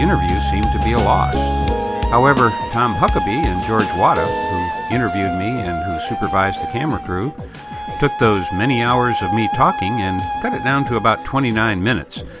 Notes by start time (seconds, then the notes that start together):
Already playing: C#2 C#3 G#3 C#4 E4 G#4 C#5 G#5
0.29 C#2, ride
0.63 C#2, kick, ride
0.80 snare
0.97 C#2 F#5, snare, ride
1.32 C#2 G#3 C#4 E4 G#4 C#5 G#5, open hi-hat, ride
1.67 G#2 A#3 B3 D#4 G#4 A#4, kick, hi-hat pedal, ride
2.02 A#5, kick, ride
2.37 A#5, snare, ride
2.73 G#5, ride
3.08 kick, ride
3.43 kick, ride
3.62 snare
3.79 G#5, snare, ride
4.15 G#3 B3 D#4 A#4 B4 A5, open hi-hat, ride
4.91 F5
5.67 F5
6.05 G5
7.63 G#5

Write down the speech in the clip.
interview seemed to be a loss. However, Tom Huckabee and George Wada, who interviewed me and who supervised the camera crew, took those many hours of me talking and cut it down to about 29 minutes,